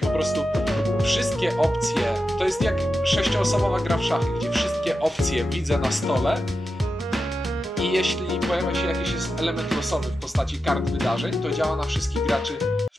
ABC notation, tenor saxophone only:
X:1
M:4/4
L:1/16
Q:"Swing 16ths" 1/4=93
K:Ebm
V:1 name="Tenor saxophone"
z16 | z16 | z8 z2 A, B, D2 B, A,- | A,4- A, z D2 B, A,6 z |
z16 |]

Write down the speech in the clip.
po prostu wszystkie opcje, to jest jak sześcioosobowa gra w szachy, gdzie wszystkie opcje widzę na stole i jeśli pojawia się jakiś element losowy w postaci kart wydarzeń, to działa na wszystkich graczy w